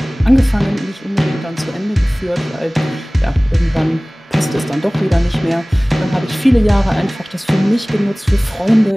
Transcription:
0.00 snare
0.20 kick
0.38 kick, ride
0.60 snare
0.77 ride
1.17 snare, ride
1.57 snare, ride
1.96 kick, ride
2.36 snare, ride
2.75 snare, ride
3.15 kick, ride
3.36 kick
3.54 kick, ride
3.76 snare
4.33 snare, ride
4.55 snare
4.73 ride
4.94 snare
5.12 kick, ride
5.34 snare
5.51 ride
5.72 kick
5.91 snare, ride
6.13 snare
6.30 snare, ride
6.51 kick
6.69 kick, ride
6.92 snare
7.09 ride
7.48 snare, ride
7.88 snare, ride
8.27 kick, ride
8.67 snare, ride

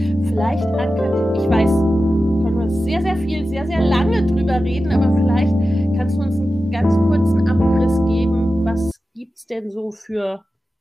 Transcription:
Already playing: F2 G3 A3 C4 D4
0.37 C5 F5
0.61 A4 E5
0.74 A4 D5
0.99 G4 C5
1.13 E4 A4
1.38 D4 G4
1.49 D2 F3 A3 C4
1.53 E4
3.76 D2 F3 A3 C4
3.80 F4
4.91 F2 G3 A3 C4
4.95 D4
6.80 F2 G3 A3 C4
6.84 E4
7.57 D2 F3 A3 C4
7.62 E4

